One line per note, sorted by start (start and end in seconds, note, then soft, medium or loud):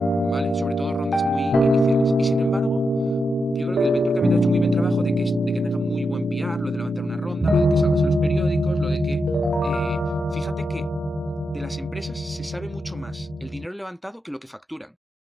0.00 1.50 G2 soft
0.00 1.52 F3 soft
0.00 1.52 A#3 soft
0.00 1.53 D4 soft
0.00 1.54 G4 soft
0.00 1.50 A#4 medium
0.00 1.50 D5 medium
0.00 1.18 F5 medium
1.13 1.55 G5 medium
1.52 4.22 C3 soft
1.52 4.23 A#3 soft
1.52 4.22 D4 soft
1.52 4.19 G4 medium
1.52 4.19 A#4 soft
1.52 3.81 E5 medium
3.76 6.83 F4 soft
3.76 6.83 G#4 soft
3.76 6.83 D5 medium
4.22 7.45 A#2 soft
4.22 7.46 F3 soft
4.22 7.46 G#3 soft
4.22 7.46 C4 soft
4.22 7.46 D4 soft
7.41 10.81 D#2 soft
7.41 10.83 D#3 soft
7.46 10.89 D3 soft
7.46 10.86 G3 soft
7.46 10.84 D#5 medium
7.53 10.93 F4 medium
9.27 12.63 A#4 soft
9.34 12.70 D5 soft
9.43 12.79 F5 soft
9.53 12.89 A#5 soft
9.62 12.98 D6 soft
9.73 13.09 F6 soft